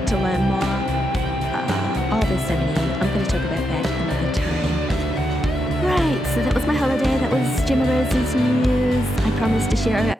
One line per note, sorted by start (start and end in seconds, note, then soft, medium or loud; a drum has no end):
0.07 0.25 C2 medium
0.07 0.33 C3 medium
0.07 0.60 E3 medium
0.07 0.34 G3 loud
0.07 0.34 C4 loud
0.07 0.34 E4 medium
0.07 1.15 G5 loud
0.07 kick loud
0.07 closed hi-hat medium
0.33 0.52 C2 medium
0.33 0.60 C3 medium
0.33 0.61 G3 medium
0.33 0.62 C4 medium
0.33 0.63 E4 medium
0.33 closed hi-hat medium
0.61 0.79 C2 medium
0.61 0.87 C3 medium
0.61 1.68 E3 medium
0.61 0.87 G3 medium
0.61 0.88 C4 medium
0.61 0.87 E4 medium
0.61 snare loud
0.61 closed hi-hat medium
0.61 tambourine medium
0.87 1.05 C2 medium
0.87 1.13 C3 medium
0.87 1.14 G3 medium
0.87 1.14 C4 loud
0.87 1.41 E4 medium
0.87 closed hi-hat medium
1.14 1.50 C2 loud
1.14 1.40 C3 medium
1.14 1.67 E3 loud
1.14 1.41 G3 medium
1.14 1.41 C4 medium
1.14 1.41 E4 loud
1.14 1.97 G5 loud
1.14 kick loud
1.14 closed hi-hat loud
1.41 1.67 C3 medium
1.41 1.68 G3 medium
1.41 1.68 C4 loud
1.41 1.70 E4 medium
1.41 closed hi-hat medium
1.68 1.86 G2 medium
1.68 1.93 C3 loud
1.68 2.21 E3 medium
1.68 1.94 G3 medium
1.68 1.95 C4 loud
1.68 2.23 E4 medium
1.68 snare loud
1.68 closed hi-hat medium
1.68 tambourine medium
1.94 2.13 C2 medium
1.94 2.21 C3 medium
1.94 2.21 G3 medium
1.94 2.22 C4 medium
1.94 2.23 F#5 medium
1.94 closed hi-hat medium
2.21 2.40 C2 medium
2.21 2.48 C3 medium
2.21 2.74 E3 medium
2.21 2.48 G3 medium
2.21 2.49 C4 loud
2.21 2.47 E4 loud
2.21 3.06 E5 loud
2.21 kick loud
2.21 closed hi-hat loud
2.48 2.66 C2 medium
2.48 2.74 C3 medium
2.48 2.75 G3 medium
2.48 2.75 C4 medium
2.48 2.76 E4 medium
2.48 closed hi-hat medium
2.75 2.93 C2 medium
2.75 3.01 C3 medium
2.75 3.29 E3 medium
2.75 3.01 G3 medium
2.75 3.02 C4 medium
2.75 3.00 E4 medium
2.75 snare loud
2.75 closed hi-hat medium
2.75 tambourine medium
3.02 3.20 C2 medium
3.02 3.28 C3 medium
3.02 3.28 G3 loud
3.02 3.29 C4 loud
3.02 3.54 E4 medium
3.02 3.31 D5 medium
3.02 closed hi-hat medium
3.18 snare soft
3.29 3.47 C2 medium
3.29 3.55 C3 medium
3.29 3.81 E3 medium
3.29 3.55 G3 medium
3.29 3.56 C4 medium
3.29 3.55 E4 loud
3.29 3.72 C5 medium
3.29 kick loud
3.29 closed hi-hat loud
3.55 3.74 C2 medium
3.55 3.82 C3 medium
3.55 3.82 G3 medium
3.55 3.83 C4 medium
3.55 3.84 E4 medium
3.55 closed hi-hat medium
3.72 3.86 B4 medium
3.83 4.01 C2 medium
3.83 4.09 C3 medium
3.83 4.35 E3 medium
3.83 4.10 G3 loud
3.83 4.10 C4 medium
3.83 4.36 E4 medium
3.83 4.21 E5 medium
3.83 snare loud
3.83 closed hi-hat medium
3.83 tambourine loud
4.09 4.28 C2 medium
4.09 4.35 C3 medium
4.09 4.36 G3 medium
4.09 4.36 C4 medium
4.09 4.88 D5 medium
4.09 closed hi-hat medium
4.36 4.57 D2 medium
4.36 4.63 D3 medium
4.36 4.65 F#3 loud
4.36 4.63 A3 loud
4.36 4.64 D4 loud
4.36 8.66 F#4 medium
4.36 8.66 A4 medium
4.36 kick loud
4.36 crash loud
4.36 tambourine soft
4.63 4.84 D2 medium
4.63 4.89 D3 medium
4.63 4.90 F#3 medium
4.63 4.89 A3 medium
4.63 4.90 D4 loud
4.63 open hi-hat medium
4.63 tambourine medium
4.89 5.10 D2 loud
4.89 5.16 D3 medium
4.89 5.71 F#3 medium
4.89 5.17 A3 medium
4.89 5.17 D4 medium
4.89 5.17 E5 medium
4.89 kick loud
4.89 snare medium
4.89 open hi-hat medium
4.89 tambourine loud
5.17 5.38 D2 medium
5.17 5.42 D3 loud
5.17 5.43 A3 loud
5.17 5.44 D4 loud
5.17 5.45 F#5 loud
5.17 open hi-hat medium
5.31 tambourine medium
5.43 5.64 D2 medium
5.43 5.69 D3 medium
5.43 5.70 A3 medium
5.43 5.71 D4 medium
5.43 5.97 E5 loud
5.43 kick loud
5.43 open hi-hat medium
5.43 tambourine soft
5.57 tambourine soft
5.70 5.90 D2 medium
5.70 5.96 D3 medium
5.70 5.97 F#3 medium
5.70 5.97 A3 medium
5.70 5.98 D4 medium
5.70 open hi-hat medium
5.97 6.17 C3 medium
5.97 6.23 D3 loud
5.97 6.25 F#3 medium
5.97 6.23 A3 loud
5.97 6.24 D4 loud
5.97 6.24 D5 medium
5.97 kick loud
5.97 snare loud
5.97 open hi-hat medium
5.97 tambourine loud
6.11 tambourine soft
6.24 6.44 C2 medium
6.24 6.49 D3 medium
6.24 6.50 F#3 medium
6.24 6.50 A3 medium
6.24 6.51 D4 medium
6.24 7.05 D5 loud
6.24 open hi-hat medium
6.24 tambourine medium
6.38 tambourine soft
6.51 6.91 D2 medium
6.51 6.76 D3 loud
6.51 6.79 F#3 loud
6.51 6.77 A3 loud
6.51 6.78 D4 loud
6.51 kick loud
6.51 open hi-hat medium
6.51 tambourine soft
6.77 7.03 D3 medium
6.77 7.04 F#3 medium
6.77 7.04 A3 loud
6.77 7.05 D4 loud
6.77 open hi-hat medium
6.77 tambourine medium
7.04 7.24 D2 loud
7.04 7.29 D3 medium
7.04 7.85 F#3 medium
7.04 7.30 A3 medium
7.04 7.31 D4 loud
7.04 7.32 E5 medium
7.04 kick loud
7.04 snare loud
7.04 open hi-hat medium
7.04 tambourine medium
7.30 7.51 C3 loud
7.30 7.56 D3 loud
7.30 7.57 A3 loud
7.30 7.58 D4 loud
7.30 7.59 F#5 medium
7.30 open hi-hat medium
7.45 tambourine medium
7.57 7.78 D2 loud
7.57 7.83 D3 medium
7.57 7.84 A3 loud
7.57 7.85 D4 medium
7.57 8.12 E5 medium
7.57 kick loud
7.57 open hi-hat medium
7.72 tambourine soft
7.84 8.05 D2 medium
7.84 8.09 D3 medium
7.84 8.10 F#3 medium
7.84 8.10 A3 medium
7.84 8.11 D4 medium
7.84 open hi-hat medium
7.84 tambourine medium
8.10 8.31 D2 loud
8.10 8.36 D3 loud
8.10 8.39 F#3 medium
8.10 8.37 A3 loud
8.10 8.38 D4 loud
8.10 8.49 D5 medium
8.10 kick loud
8.10 snare loud
8.10 open hi-hat medium
8.10 tambourine medium
8.25 tambourine soft
8.37 8.58 A2 loud
8.37 8.63 D3 medium
8.37 8.64 F#3 medium
8.37 8.63 A3 medium
8.37 10.12 D4 medium
8.37 open hi-hat medium
8.37 tambourine medium
8.52 tambourine soft
8.64 8.85 G1 loud
8.64 8.91 G2 medium
8.64 8.91 D3 loud
8.64 8.92 G3 loud
8.64 8.91 B3 loud
8.64 8.90 D4 loud
8.64 10.12 B4 medium
8.64 kick loud
8.64 open hi-hat medium
8.64 tambourine soft
8.90 9.12 G1 medium
8.90 9.18 G2 medium
8.90 9.18 D3 medium
8.90 9.19 G3 loud
8.90 9.18 B3 medium
8.90 9.19 D4 medium
8.90 open hi-hat medium
8.90 tambourine medium
9.17 9.38 G1 loud
9.17 9.44 G2 medium
9.17 9.44 D3 medium
9.17 9.45 G3 loud
9.17 9.98 B3 medium
9.17 9.97 D4 medium
9.17 kick loud
9.17 snare loud
9.17 open hi-hat medium
9.17 tambourine loud
9.44 9.65 G1 medium
9.44 9.70 G2 loud
9.44 9.71 D3 loud
9.44 9.71 G3 loud
9.44 9.69 F#5 loud
9.44 open hi-hat medium
9.59 snare soft
9.59 tambourine medium
9.71 9.91 G1 medium
9.71 9.97 G2 medium
9.71 9.98 D3 medium
9.71 9.98 G3 medium
9.71 9.97 E5 loud
9.71 kick loud
9.71 open hi-hat medium
9.85 tambourine soft
9.97 10.12 G1 medium
9.97 10.12 G2 medium
9.97 10.12 D3 medium
9.97 10.12 G3 medium
9.97 10.12 B3 medium
9.97 10.12 D4 medium
9.97 10.12 D5 medium
9.97 open hi-hat medium
9.97 tambourine medium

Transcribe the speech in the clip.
to learn more. Uh, oh, there's so many. I'm going to talk about that another time. Right, so that was my holiday. That was Gemma Rose's news. I promised to share